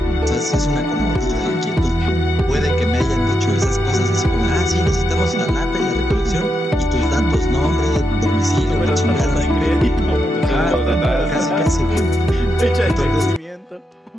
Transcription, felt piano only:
Already playing: D4 E4 F#4 A4
0.22 A4
0.53 D4
0.84 D4
1.15 F#4
1.46 F#4
1.77 E4
2.08 F#4
2.39 G4
2.69 B4
3.00 E4
3.31 F#4
3.62 G4
3.93 F#4
4.24 E4
4.56 F#4
4.86 G4
5.18 B4
5.49 E4
5.80 F#4
6.11 G4
6.41 B4
6.72 D4
7.03 E4
7.33 F#4
7.64 E4
7.95 D4
8.26 E4
8.57 F#4
8.89 A4
9.19 D4
9.50 E4
9.81 F#4
10.12 A4
10.43 D4
10.74 D5
11.04 E5
11.35 D4
11.66 E4
11.97 F#4
12.28 G4
12.59 B4
12.90 E4
13.21 F#4

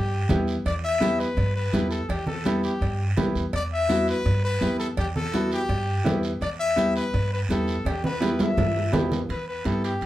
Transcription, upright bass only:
Already playing: G2
0.30 E2
0.66 E2
1.37 G2
1.73 E2
2.09 E2
2.81 G2
3.18 D2
3.35 E2
3.53 E2
4.25 G2
4.61 E2
4.97 E2
5.69 G2
6.05 E2
6.41 E2
7.14 G2
7.49 E2
7.85 E2
8.57 G2
8.93 E2
9.29 E2
9.66 G2
10.02 E2

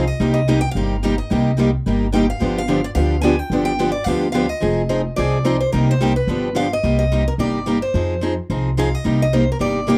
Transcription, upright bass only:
0.20 C2
0.75 G1
1.31 C2
1.86 G1
2.41 G1
2.95 D2
3.50 G1
4.06 D2
4.62 F1
5.18 C2
5.74 C2
6.27 G1
6.83 C2
7.38 G1
7.94 F2
8.50 C2
9.05 C2
9.60 G1

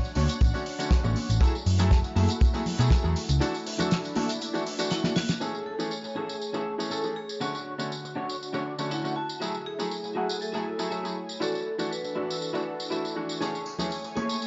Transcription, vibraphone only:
4.91 E4
5.16 F#4
5.41 G#4
5.66 A4
5.91 C#5
6.16 G#4
6.91 A4
7.16 G#4
7.41 F#4
8.91 E4
9.16 F#4
9.66 G#4
10.41 A4
10.91 C#5
11.41 A4
11.91 B4

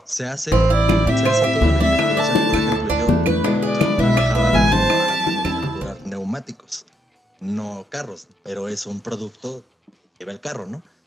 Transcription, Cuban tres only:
0.52 C4
0.70 E4
1.07 G4
1.25 C5
1.44 G4
1.80 D5
2.17 D5
2.53 A4
2.90 D4
3.26 B4
3.44 D4
3.63 G#4
3.99 B4
4.17 D5
4.35 B4
4.72 C5
5.08 G4
5.45 E4
5.81 C4
6.18 G4

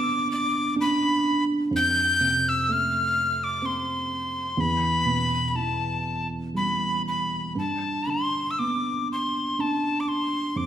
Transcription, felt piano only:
Already playing: G2 D3 B3
0.76 D4
1.71 F2
2.21 C3
2.68 A3
3.62 C4
4.57 E2
5.05 B2
5.55 E3
6.54 G3
7.55 G2
8.07 D3
8.59 B3
9.59 D4
10.56 F2

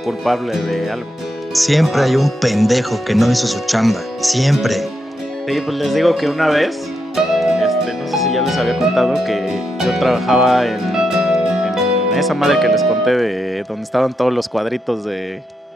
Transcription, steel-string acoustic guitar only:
Already playing: B3 E4 G#4 B4
0.19 E4 G#4 B4
0.52 E3 B3 E4 G#4 B4
0.84 E4 G#4 B4
1.18 B3 E4 G#4 B4
1.51 E4 G#4 B4
1.83 B3 D#4 F#4 C#5
2.17 D#4 F#4 C#5
2.50 B3 D#4 F#4 C#5
2.84 D#4 F#4 C#5
3.18 B3 D#4 F#4 C#5
3.51 D#4 F#4 C#5
3.84 B3 D#4 F#4 C#5
4.18 D#4 F#4 C#5
4.52 C#3 G#3 C#4 E4 G#4 C#5
4.85 C#4 E4 G#4 C#5
5.17 C#4 E4 G#4 C#5
5.50 C#4 E4 G#4 C#5
5.83 C#3 G#3 C#4 E4 G#4 C#5
6.16 C#4 E4 G#4 C#5
6.49 C#4 E4 G#4 C#5
6.82 C#4 E4 G#4 C#5
7.14 E2 E3 F#3 B3 E4 G#4
7.48 F#3 B3 E4 G#4
7.81 F#3 B3 E4 G#4
8.15 F#3 B3 E4 G#4
8.46 E2 E3 F#3 B3 E4 G#4
8.81 F#3 B3 E4 G#4
9.15 F#3 B3 E4 G#4
9.47 F#3 B3 E4 G#4
9.80 E2 E3 F#3 B3 E4 G#4
10.14 F#3 B3 E4 G#4
10.46 F#3 B3 E4 G#4
10.78 F#3 B3 E4 G#4
11.11 E2 E3 F#3 B3 E4 G#4
11.46 F#3 B3 E4 G#4
11.78 F#3 B3 E4 G#4
12.11 F#3 B3 E4 G#4
12.44 G#2 D#3 F#3 B3 D#4 G#4
12.77 F#3 B3 D#4 G#4

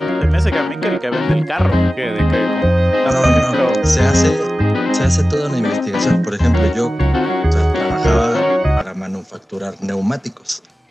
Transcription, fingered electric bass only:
0.23 D#2
1.29 D#3
1.59 F#2
1.73 F2
2.20 D#2
2.64 F2
3.10 muted fingered electric bass stroke
3.24 D#2
3.84 D#2
4.00 F#2
4.14 F2
4.60 G#2
5.04 F2
6.10 F3
6.40 E2
6.54 D#2
7.00 C#2
7.44 D#2
7.90 muted fingered electric bass stroke
8.04 C#2
8.65 C#2

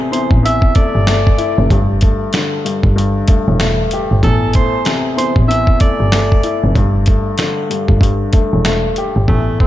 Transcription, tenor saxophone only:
0.12 C5
0.45 E5
0.76 D5
4.24 A4
4.56 C5
5.18 C5
5.48 E5
5.81 D5
9.28 A3
9.60 C4

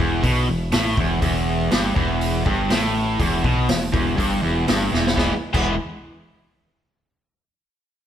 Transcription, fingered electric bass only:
0.00 E1
0.24 B1
0.49 E1
0.73 A1
0.97 E1
1.22 E1
1.72 G1
1.96 E1
2.46 G1
2.70 A1
3.19 E1
3.44 B1
3.69 E1
3.94 E1
4.19 G1
4.44 E1
4.69 G1
4.93 E1
5.17 E1
5.54 E1

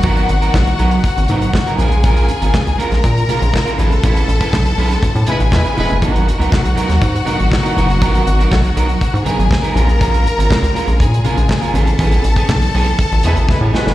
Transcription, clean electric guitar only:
0.04 F#3 B3 D#4 A#4
0.28 muted clean electric guitar stroke
0.42 F#3 B3 D#4 A#4
0.53 muted clean electric guitar stroke
0.66 muted clean electric guitar stroke
0.79 F#3 B3 D#4 A#4
0.92 muted clean electric guitar stroke
1.05 muted clean electric guitar stroke
1.17 muted clean electric guitar stroke
1.30 F#3 B3 D#4 A#4
1.42 muted clean electric guitar stroke
1.55 muted clean electric guitar stroke
1.67 F#3 B3 D#4 A#4
1.81 G#3 C#4 F4 A#4
1.92 muted clean electric guitar stroke
2.04 G#3 C#4 F4 A#4
2.30 muted clean electric guitar stroke
2.42 G#3 C#4 F4 A#4
2.54 muted clean electric guitar stroke
2.67 muted clean electric guitar stroke
2.78 G#3 C#4 F4 A#4
2.91 muted clean electric guitar stroke
3.04 muted clean electric guitar stroke
3.16 muted clean electric guitar stroke
3.29 G#3 C#4 F4 A#4
3.41 muted clean electric guitar stroke
3.54 muted clean electric guitar stroke
3.65 G#3 C#4 F4 A#4
3.77 G#3 C#4 E4 B4
3.91 muted clean electric guitar stroke
4.04 G#3 C#4 E4 B4
4.28 muted clean electric guitar stroke
4.41 G#3 C#4 E4 B4
4.53 muted clean electric guitar stroke
4.66 muted clean electric guitar stroke
4.78 G#3 C#4 E4 B4
4.91 muted clean electric guitar stroke
5.03 muted clean electric guitar stroke
5.16 muted clean electric guitar stroke
5.27 G#3 C#4 E4 B4
5.41 muted clean electric guitar stroke
5.53 muted clean electric guitar stroke
5.64 G#3 C#4 E4 B4
5.77 G#3 C#4 E4 B4
5.89 muted clean electric guitar stroke
6.01 F#3 B3 D#4 A#4
6.27 muted clean electric guitar stroke
6.38 F#3 B3 D#4 A#4
6.50 muted clean electric guitar stroke
6.63 muted clean electric guitar stroke
6.76 F#3 B3 D#4 A#4
6.89 muted clean electric guitar stroke
7.00 muted clean electric guitar stroke
7.13 muted clean electric guitar stroke
7.25 F#3 B3 D#4 A#4
7.38 muted clean electric guitar stroke
7.51 muted clean electric guitar stroke
7.63 F#3 B3 D#4 A#4
7.76 F#3 B3 D#4 A#4
7.89 muted clean electric guitar stroke
8.00 F#3 B3 D#4 A#4
8.27 muted clean electric guitar stroke
8.39 F#3 B3 D#4 A#4
8.51 muted clean electric guitar stroke
8.64 muted clean electric guitar stroke
8.76 F#3 B3 D#4 A#4
8.88 muted clean electric guitar stroke
9.00 muted clean electric guitar stroke
9.13 muted clean electric guitar stroke
9.25 F#3 B3 D#4 A#4
9.38 muted clean electric guitar stroke
9.50 muted clean electric guitar stroke
9.62 F#3 B3 D#4 A#4
9.75 G#3 C#4 F4 A#4
9.88 muted clean electric guitar stroke
9.99 G#3 C#4 F4 A#4
10.24 muted clean electric guitar stroke
10.37 G#3 C#4 F4 A#4
10.49 muted clean electric guitar stroke
10.61 muted clean electric guitar stroke
10.74 G#3 C#4 F4 A#4
10.86 muted clean electric guitar stroke
11.00 muted clean electric guitar stroke
11.12 muted clean electric guitar stroke
11.24 G#3 C#4 F4 A#4
11.37 muted clean electric guitar stroke
11.50 muted clean electric guitar stroke
11.61 G#3 C#4 F4 A#4
11.74 E3 B3 C#4 G#4
11.88 muted clean electric guitar stroke
11.99 E3 B3 C#4 G#4
12.24 muted clean electric guitar stroke
12.37 E3 B3 C#4 G#4
12.50 muted clean electric guitar stroke
12.63 muted clean electric guitar stroke
12.75 E3 B3 C#4 G#4
12.87 muted clean electric guitar stroke
13.01 muted clean electric guitar stroke
13.13 muted clean electric guitar stroke
13.25 E3 B3 C#4 G#4
13.37 muted clean electric guitar stroke
13.49 muted clean electric guitar stroke
13.62 E3 B3 C#4 G#4
13.73 E3 B3 C#4 G#4
13.87 muted clean electric guitar stroke

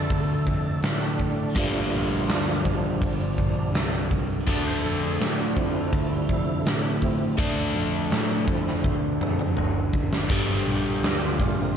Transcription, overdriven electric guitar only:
Already playing: D3 A3 D4
1.55 G2 D3 G3
4.47 D3 A3 D4
7.38 D3 A3 D4
10.29 G2 D3 G3

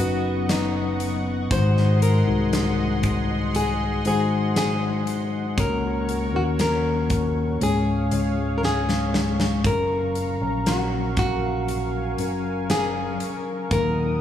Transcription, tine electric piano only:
Already playing: F#3 B3
0.00 C#4 D#4 B4
1.51 G#2 D#3 G#3 D#4 F#4 C5
2.27 G#3 D#4 F#4 G#4
4.05 G#3 D#4 F#4 C5
5.58 C#3 A#3 C#4 F#4 C#5
6.33 A#3 C#4 F#4 A#4
7.61 G#2 G#3 C#4 F4 C#5
8.11 G#3 C#4 F4 C#5
9.64 C#3 F#3 C#4 F4 A#4
10.41 F#3 C#4 A#4 F5
12.19 F#3 C#4 A#4 F5
13.71 A#2 F#3 A#3 D#4 A#4

